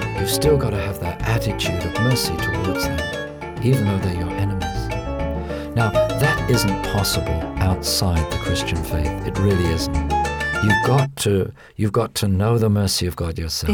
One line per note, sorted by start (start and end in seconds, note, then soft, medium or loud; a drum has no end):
0.00 0.42 A1 medium
0.00 0.25 E3 medium
0.00 0.26 E4 medium
0.00 0.26 G4 medium
0.00 0.16 A4 medium
0.00 cowbell medium
0.00 high conga soft
0.15 1.02 G4 medium
0.15 cowbell loud
0.15 high conga soft
0.15 low conga medium
0.15 low agogo loud
0.15 claves medium
0.31 0.55 C#3 medium
0.31 0.55 C#4 medium
0.31 0.55 C#5 medium
0.31 high conga soft
0.44 1.14 D2 loud
0.44 cowbell medium
0.44 high conga medium
0.44 low timbale medium
0.44 low agogo loud
0.44 claves medium
0.61 0.73 F3 medium
0.61 0.73 F4 medium
0.61 0.73 A4 medium
0.61 high conga medium
0.75 1.00 D3 medium
0.75 1.00 D4 medium
0.75 1.00 D5 medium
0.75 cowbell loud
0.75 high conga soft
0.75 low agogo medium
0.90 cowbell medium
0.90 high conga soft
1.05 1.30 F3 medium
1.05 1.30 F4 medium
1.05 1.30 A4 medium
1.05 cowbell medium
1.05 high conga medium
1.05 low timbale medium
1.05 low agogo loud
1.05 claves medium
1.20 1.61 A1 medium
1.20 cowbell medium
1.20 high conga loud
1.20 low agogo medium
1.35 1.47 C#3 medium
1.35 1.47 C#4 medium
1.35 1.47 C#5 medium
1.35 cowbell loud
1.35 high conga soft
1.49 1.73 E3 medium
1.49 1.74 E4 medium
1.49 1.74 G4 medium
1.49 high conga soft
1.49 low agogo loud
1.49 claves medium
1.63 2.33 G1 medium
1.63 1.79 E5 loud
1.63 cowbell medium
1.63 high conga medium
1.63 low timbale medium
1.79 2.03 D3 medium
1.79 2.03 D4 medium
1.79 1.94 C#5 loud
1.79 2.04 D5 medium
1.79 high conga soft
1.79 low agogo medium
1.94 2.09 D5 loud
1.94 cowbell loud
1.94 high conga soft
1.94 low agogo loud
1.94 claves medium
2.09 2.33 G3 medium
2.09 2.33 G4 medium
2.09 2.33 A#4 medium
2.09 2.24 A#4 loud
2.09 high conga soft
2.24 2.38 G4 medium
2.24 cowbell medium
2.24 high conga medium
2.24 low timbale medium
2.24 low agogo medium
2.38 2.66 A1 loud
2.38 2.62 E3 medium
2.38 2.53 D4 medium
2.38 2.62 E4 medium
2.38 2.63 G4 medium
2.38 cowbell medium
2.53 2.63 E4 medium
2.53 cowbell loud
2.53 high conga soft
2.53 low conga medium
2.53 low agogo loud
2.53 claves medium
2.64 2.81 C#2 medium
2.64 2.92 C#3 medium
2.64 2.92 C#4 medium
2.64 2.73 G4 medium
2.64 2.92 C#5 medium
2.69 high conga soft
2.75 2.84 A#4 medium
2.83 3.51 D2 medium
2.83 2.98 C#5 medium
2.83 cowbell medium
2.83 high conga medium
2.83 low timbale medium
2.83 low agogo loud
2.83 claves medium
2.97 3.10 F3 medium
2.97 3.10 F4 medium
2.97 3.10 A4 medium
2.97 3.12 D5 loud
3.12 3.37 D3 medium
3.12 3.37 D4 medium
3.12 3.22 C#5 loud
3.12 3.37 D5 medium
3.12 cowbell loud
3.12 high conga soft
3.12 low agogo medium
3.27 cowbell medium
3.27 high conga soft
3.41 3.66 F3 medium
3.41 3.66 F4 medium
3.41 3.67 A4 medium
3.41 cowbell medium
3.41 high conga medium
3.41 low timbale medium
3.41 low agogo loud
3.41 claves medium
3.56 3.98 A1 medium
3.56 cowbell medium
3.56 high conga loud
3.56 low agogo medium
3.71 3.84 C#3 medium
3.71 3.84 C#4 medium
3.71 3.84 C#5 medium
3.71 4.00 C#5 medium
3.71 cowbell loud
3.71 high conga soft
3.86 4.10 E3 medium
3.86 4.11 E4 medium
3.86 4.11 G4 medium
3.86 high conga soft
3.86 low agogo loud
3.86 claves medium
4.00 4.69 G1 loud
4.00 4.43 A4 medium
4.00 cowbell medium
4.00 high conga medium
4.00 low timbale medium
4.15 4.40 D3 medium
4.15 4.41 D4 medium
4.15 4.41 D5 medium
4.15 high conga soft
4.15 low agogo medium
4.30 cowbell loud
4.30 high conga soft
4.30 low agogo loud
4.30 claves medium
4.46 4.70 G3 medium
4.46 4.70 G4 medium
4.46 4.71 A#4 medium
4.46 high conga soft
4.61 4.89 G5 loud
4.61 cowbell medium
4.61 high conga loud
4.61 low timbale medium
4.61 low agogo medium
4.75 5.03 A1 medium
4.75 5.00 E3 medium
4.75 5.00 E4 medium
4.75 5.00 G4 medium
4.75 cowbell medium
4.75 high conga soft
4.90 5.32 E5 medium
4.90 cowbell loud
4.90 high conga soft
4.90 low conga medium
4.90 low agogo loud
4.90 claves medium
5.05 5.18 C#2 medium
5.05 5.30 C#3 medium
5.05 5.30 C#4 medium
5.05 5.30 C#5 medium
5.05 high conga soft
5.19 5.88 D2 loud
5.19 cowbell medium
5.19 high conga medium
5.19 low timbale medium
5.19 low agogo loud
5.19 claves medium
5.35 5.47 F3 medium
5.35 5.47 F4 medium
5.35 5.47 A4 medium
5.35 high conga medium
5.49 5.74 D3 medium
5.49 5.74 D4 medium
5.49 5.74 D5 medium
5.49 cowbell loud
5.49 high conga soft
5.49 low agogo medium
5.64 cowbell medium
5.64 high conga soft
5.79 6.03 F3 medium
5.79 6.04 F4 medium
5.79 6.04 A4 medium
5.79 5.94 F5 medium
5.79 cowbell medium
5.79 high conga medium
5.79 low timbale medium
5.79 low agogo loud
5.79 claves medium
5.93 6.35 A1 loud
5.93 6.09 D#5 loud
5.93 cowbell medium
5.93 high conga loud
5.93 low agogo medium
6.09 6.21 C#3 medium
6.09 6.21 C#4 medium
6.09 6.21 C#5 medium
6.09 6.23 E5 loud
6.09 cowbell loud
6.09 high conga soft
6.23 6.48 E3 medium
6.23 6.48 E4 medium
6.23 6.48 G4 medium
6.23 6.37 D5 loud
6.23 high conga soft
6.23 low agogo loud
6.23 claves medium
6.37 7.07 G1 loud
6.37 6.53 C#5 medium
6.37 cowbell medium
6.37 high conga medium
6.37 low timbale medium
6.53 6.77 D3 medium
6.53 6.78 D4 medium
6.53 6.68 A#4 loud
6.53 6.78 D5 medium
6.53 low agogo medium
6.68 6.82 A4 medium
6.68 cowbell loud
6.68 high conga soft
6.68 low agogo loud
6.68 claves medium
6.82 7.07 G3 medium
6.82 7.07 G4 medium
6.82 7.07 A#4 medium
6.82 6.98 C#5 loud
6.82 high conga soft
6.97 7.12 F5 medium
6.97 cowbell medium
6.97 high conga loud
6.97 low timbale medium
6.97 low agogo medium
7.11 7.40 A1 medium
7.11 7.37 E3 medium
7.11 7.37 E4 medium
7.11 7.37 G4 medium
7.11 7.83 E5 loud
7.11 cowbell medium
7.11 high conga soft
7.27 cowbell loud
7.27 high conga soft
7.27 low conga medium
7.27 high timbale medium
7.27 low agogo loud
7.27 claves medium
7.41 7.55 C#2 medium
7.41 7.66 C#3 medium
7.41 7.66 C#4 medium
7.41 7.66 C#5 medium
7.41 high timbale loud
7.56 8.25 D2 medium
7.56 cowbell medium
7.56 high conga medium
7.56 low agogo loud
7.56 claves medium
7.71 7.83 F3 medium
7.71 7.83 F4 medium
7.71 7.84 A4 medium
7.71 low timbale loud
7.85 8.11 D3 medium
7.85 8.11 D4 medium
7.85 8.11 D5 medium
7.85 cowbell loud
7.85 low agogo medium
7.85 maracas medium
8.01 cowbell medium
8.01 high conga soft
8.01 maracas soft
8.16 8.40 F3 medium
8.16 8.41 F4 medium
8.16 8.41 A4 medium
8.16 8.31 C5 medium
8.16 cowbell medium
8.16 high conga medium
8.16 low timbale medium
8.16 low agogo loud
8.16 claves medium
8.16 maracas medium
8.30 8.72 A1 medium
8.30 8.59 C#5 loud
8.30 cowbell medium
8.30 high conga loud
8.30 low agogo medium
8.30 maracas soft
8.45 8.58 C#3 medium
8.45 8.58 C#4 medium
8.45 8.58 C#5 medium
8.45 cowbell loud
8.45 high conga soft
8.45 maracas medium
8.60 8.85 E3 medium
8.60 8.85 E4 medium
8.60 8.85 G4 medium
8.60 high conga soft
8.60 low agogo loud
8.60 claves medium
8.60 maracas soft
8.75 9.44 G1 medium
8.75 cowbell medium
8.75 high conga medium
8.75 low timbale medium
8.75 maracas medium
8.90 9.14 D3 medium
8.90 9.15 D4 medium
8.90 9.15 D5 medium
8.90 high conga soft
8.90 low agogo medium
8.90 maracas soft
9.05 cowbell loud
9.05 high conga soft
9.05 low agogo loud
9.05 claves medium
9.05 maracas medium
9.20 9.44 G3 medium
9.20 9.44 G4 medium
9.20 9.44 A#4 medium
9.20 high conga soft
9.20 maracas soft
9.35 9.50 C5 medium
9.35 cowbell medium
9.35 high conga loud
9.35 low timbale medium
9.35 low agogo medium
9.35 maracas medium
9.49 9.77 A1 loud
9.49 9.74 E3 medium
9.49 9.74 E4 medium
9.49 9.74 G4 medium
9.49 9.78 C#5 medium
9.49 cowbell medium
9.49 high conga soft
9.49 maracas soft
9.64 cowbell loud
9.64 high conga soft
9.64 low conga medium
9.64 low agogo loud
9.64 claves medium
9.64 maracas medium
9.79 9.93 C#2 medium
9.79 10.03 C#3 medium
9.79 10.04 C#4 medium
9.79 10.04 C#5 medium
9.79 maracas soft
9.93 10.62 D2 loud
9.93 cowbell medium
9.93 high conga medium
9.93 low timbale medium
9.93 low agogo loud
9.93 claves medium
9.93 maracas medium
10.09 10.21 F3 medium
10.09 10.21 F4 medium
10.09 10.24 G#4 loud
10.09 10.21 A4 medium
10.09 high conga medium
10.09 maracas soft
10.24 10.48 D3 medium
10.24 10.48 D4 medium
10.24 10.39 A4 loud
10.24 10.48 D5 medium
10.24 cowbell loud
10.24 high conga soft
10.24 low agogo medium
10.24 maracas medium
10.39 10.54 D5 loud
10.39 cowbell medium
10.39 high conga soft
10.39 maracas soft
10.53 10.78 F3 medium
10.53 10.78 F4 medium
10.53 10.78 A4 medium
10.53 10.69 F5 medium
10.53 cowbell medium
10.53 high conga medium
10.53 low timbale medium
10.53 low agogo loud
10.53 claves medium
10.53 maracas medium
10.67 11.07 A1 medium
10.67 10.83 A5 loud
10.67 cowbell medium
10.67 high conga loud
10.67 low agogo medium
10.67 maracas soft
10.83 10.95 C#3 medium
10.83 10.95 C#4 medium
10.83 10.96 C#5 medium
10.83 10.98 G5 medium
10.83 cowbell loud
10.83 high conga soft
10.83 maracas medium
10.97 11.07 E3 medium
10.97 11.07 E4 medium
10.97 11.07 G4 medium
10.97 11.07 E5 loud
10.97 high conga soft
10.97 low agogo loud
10.97 claves medium
10.97 maracas soft